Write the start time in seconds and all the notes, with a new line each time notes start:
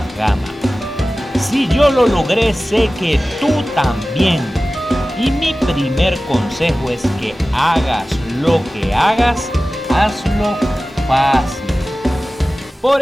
Already playing: C4 D#4 F5
0.09 C4 D#4 A4, ride
0.27 C2 C3 G3 A#3 E4 G4, kick, ride
0.44 A#3 E4 G4, muted upright bass stroke, ride
0.62 G2 G3 A#3 E4 G4, snare, ride
0.80 A#3 E4 G4 D5, muted upright bass stroke, ride
0.99 A#2 C3 G3 A#3 E4 G4 E5, kick, ride
1.17 A#3 E4 G4 G5, muted upright bass stroke, snare, ride
1.34 G2 G3 A#3 E4 G4, snare, ride
1.53 A#3 E4 G4, muted upright bass stroke, snare, ride
1.70 C2 C3 G3 A#3 E4 G4 E5, kick, ride
1.87 A#3 E4 G4 D5, ride
2.06 F#1 G3 A#3 E4 G4 C5, snare, ride
2.23 A#3 E4 G4, muted upright bass stroke, ride
2.40 G1 G2 D3 F3 B3 F4 G4, kick, snare, ride
2.59 D2 F3 B3 F4 G4, ride
2.77 B1 F3 B3 F4 G4, snare, ride
2.96 F3 B3 F4 G4, muted upright bass stroke, snare, ride
3.13 C2 C3 G3 A#3 E4 G4, kick, crash
3.29 A#3 E4 G4 A#4, ride
3.47 G2 G3 A#3 E4 G4, snare, ride
3.65 E4 G4 C5, muted upright bass stroke, snare, ride
3.84 A#2 C3 G3 A#3 E4 G4 D5, kick, ride
4.01 A#3 E4 G4 C5, muted upright bass stroke, ride
4.19 E2 G3 A#3 E4 G4 E5, snare, ride
4.37 A#3 E4 G4 G5, snare, ride
4.56 F1 F3 C4 D#4 A4 F5, kick, ride
4.73 C4 D#4 A4 D#5, ride
4.90 F1 F3 C4 D#4 A4, snare, ride
5.08 C4 D#4 A4 F5, ride
5.26 A1 F3 C4 D#4 A4 F5, kick, ride
5.43 C2 C4 D#4 A4 D#5, ride
5.62 A#1 F3 C4 D#4 A4 D5, snare, ride
5.79 C4 D#4 A4 C5, ride
5.97 C2 C3 G3 A#3 E4 G4, kick, ride
6.16 E4 G4 A#4, ride
6.34 G2 G3 A#3 E4 G4, snare, ride
6.51 A#3 E4 G4, muted upright bass stroke, snare, ride
6.69 A#2 C3 G3 A#3 E4 G4, kick, ride
6.86 A#3 E4 G4, muted upright bass stroke, ride
7.04 G2 G3 A#3 E4 G4, snare, ride
7.22 A#3 E4 G4, muted upright bass stroke, snare, ride
7.40 C2 C3 G3 A#3 E4 G4, kick, ride
7.58 A#3 E4 G4, ride
7.76 C2 G3 A#3 E4 G4, snare, ride
7.93 A#3 E4 G4, ride
8.12 C3 G3 A#3 E4 G4, kick, ride
8.29 G2 A#3 E4 G4, ride
8.47 G2 G3 A#3 E4 G4, snare, ride
8.65 A#3 E4 G4, muted upright bass stroke, snare, ride
8.83 F1 F3 C4 D#4 A4, kick, ride
9.00 C4 D#4 A4, ride
9.18 C2 F3 C4 D#4 A4, snare, ride
9.36 C4 D#4 A4 C5, muted upright bass stroke, snare, ride
9.53 D#2 F3 C4 D#4 A4 D5, kick, ride
9.71 C4 D#4 A4 C5, muted upright bass stroke, ride
9.90 C2 F3 C4 D#4 A4 D#5, snare, ride
10.07 C4 D#4 A4 G5, muted upright bass stroke, snare, ride
10.26 F1 F3 C4 D#4 A4 F5, kick, ride
10.43 C4 D#4 A4 D#5, ride
10.61 F1 F3 C4 D#4 A4, snare, ride
10.80 C4 D#4 A4 F5, ride
10.97 F3 C4 D#4 A4 F5, kick, ride
11.15 C2 C4 D#4 A4 D#5, ride
11.32 A1 F3 C4 D#4 A4 D5, snare, ride
11.45 D5
11.51 C4 D#4 A4 C5, ride
11.69 F1 F3 C4 D#4 A4, kick, ride
11.85 C4 D#4 A4, ride
12.03 C2 F3 C4 D#4 A4, snare, ride
12.22 C4 D#4 A4, muted upright bass stroke, snare, ride
12.40 D#2 F3 C4 D#4 A4, kick, ride
12.58 C4 D#4 A4, muted upright bass stroke, ride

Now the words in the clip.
gama. Si yo lo logré, sé que tú también. Y mi primer consejo es que hagas lo que hagas, hazlo fácil. Por